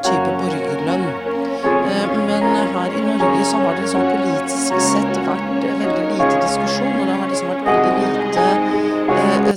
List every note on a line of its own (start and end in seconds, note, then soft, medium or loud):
0.03 0.72 F#1 soft
0.03 0.72 F#2 soft
0.03 1.61 F#2 soft
0.03 0.24 A#3 soft
0.03 1.61 A#3 soft
0.03 6.15 C#4 soft
0.03 1.61 C#4 soft
0.03 0.34 F#4 soft
0.03 1.61 F#4 soft
0.03 1.60 A#4 soft
0.03 0.34 C#5 soft
0.03 1.60 F#5 medium
0.03 0.43 A#5 soft
0.27 0.46 C#4 soft
0.47 0.67 F#4 soft
0.47 1.10 A#4 soft
0.66 0.86 A#4 soft
0.86 1.50 C#4 soft
0.86 1.06 F#4 soft
1.07 1.26 C#4 soft
1.26 1.46 A#3 soft
1.26 1.65 A#4 soft
1.47 1.65 C#4 soft
1.63 2.29 F1 soft
1.63 2.29 F2 soft
1.63 3.16 F2 soft
1.63 3.19 G#3 soft
1.63 1.82 G#3 soft
1.63 3.16 C#4 soft
1.63 1.93 F4 soft
1.63 2.39 G#4 soft
1.63 1.91 C#5 soft
1.63 7.66 C#5 soft
1.63 2.38 G#5 soft
1.63 2.00 G#5 soft
1.83 2.03 C#4 soft
2.02 2.22 F4 soft
2.02 2.66 C#5 soft
2.22 2.42 G#4 soft
2.41 3.05 C#4 soft
2.41 2.63 F4 soft
2.41 3.16 A#4 soft
2.41 3.16 A#5 medium
2.65 2.83 C#4 soft
2.83 3.02 G#3 soft
2.83 3.21 C#5 soft
3.03 3.21 C#4 soft
3.19 3.82 F#1 soft
3.19 3.83 F#2 soft
3.19 4.67 F#2 soft
3.19 3.93 A#3 soft
3.19 3.93 C#4 soft
3.19 3.47 F#4 soft
3.19 3.92 G#4 soft
3.19 3.47 C#5 soft
3.19 3.91 G#5 medium
3.19 3.55 A#5 soft
3.23 3.39 A#3 soft
3.43 3.59 C#4 soft
3.58 3.77 F#4 soft
3.58 4.18 C#5 soft
3.80 3.97 A#4 soft
3.93 6.16 A#3 soft
3.93 4.55 C#4 soft
3.93 6.16 C#4 soft
3.93 5.79 F#4 soft
3.93 5.78 F#5 medium
4.00 4.17 F#4 soft
4.17 4.34 C#4 soft
4.32 4.53 A#3 soft
4.32 4.93 C#5 soft
4.55 4.72 C#4 soft
4.70 5.33 C#2 soft
4.70 5.30 C#3 soft
4.70 4.89 F#4 soft
4.70 4.98 F#4 soft
4.70 4.97 C#5 soft
4.70 5.05 A#5 soft
4.90 5.08 A#4 soft
5.09 5.28 F#4 soft
5.09 5.68 C#5 soft
5.27 5.46 C#4 soft
5.45 5.64 A#3 soft
5.45 6.06 C#4 soft
5.63 5.82 C#4 soft
5.83 6.19 D#4 soft
5.83 6.02 F#4 soft
5.83 6.20 C#5 soft
5.83 6.18 D#5 medium
6.02 6.20 A#4 soft
6.19 6.82 C#2 medium
6.19 7.62 C#2 soft
6.19 6.82 C#2 medium
6.19 6.37 G#3 soft
6.19 7.63 G#3 soft
6.19 7.63 C#4 soft
6.19 7.62 F4 soft
6.19 6.47 G#4 soft
6.19 6.46 C#5 soft
6.19 7.62 F5 medium
6.19 6.54 G#5 soft
6.39 6.57 C#4 soft
6.57 6.76 F4 soft
6.57 7.16 C#5 soft
6.74 6.93 G#4 soft
6.94 7.52 C#4 soft
6.94 7.13 F4 soft
7.15 7.32 C#4 soft
7.30 7.48 G#3 soft
7.30 7.66 C#5 soft
7.48 7.66 C#4 soft
7.65 8.25 C2 medium
7.65 8.25 C2 soft
7.65 9.05 C2 medium
7.65 7.82 G#3 soft
7.65 9.51 G#3 soft
7.65 8.19 G#3 soft
7.65 8.19 D#4 soft
7.65 8.34 F#4 soft
7.65 7.91 G#4 medium
7.65 7.91 D#5 soft
7.65 9.06 D#5 soft
7.65 8.34 F#5 medium
7.65 7.99 G#5 soft
7.83 8.01 C4 soft
8.01 8.19 D#4 soft
8.01 8.37 G#4 soft
8.20 8.37 G#4 soft
8.36 9.07 G#3 medium
8.36 8.54 D#4 soft
8.36 9.07 D#4 soft
8.36 8.95 D#4 soft
8.36 8.72 G#4 medium
8.36 9.05 G#5 medium
8.55 8.73 C4 soft
8.71 8.90 G#3 soft
8.71 9.09 G#4 soft
8.91 9.09 C4 soft
9.07 9.51 C#2 medium
9.07 9.26 G#3 medium
9.07 9.51 G#3 soft
9.07 9.51 C#4 soft
9.07 9.51 F#4 medium
9.07 9.34 G#4 medium
9.07 9.51 C#5 soft
9.07 9.35 C#5 soft
9.07 9.51 F#5 medium
9.07 9.42 G#5 medium
9.26 9.45 C#4 soft
9.45 9.51 F4 soft
9.45 9.51 G#4 medium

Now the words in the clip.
type borgerlønn. Eh, men her i Norge så har det liksom politisk sett vært eh, veldig lite diskusjon, og det har liksom vært veldig lite eh,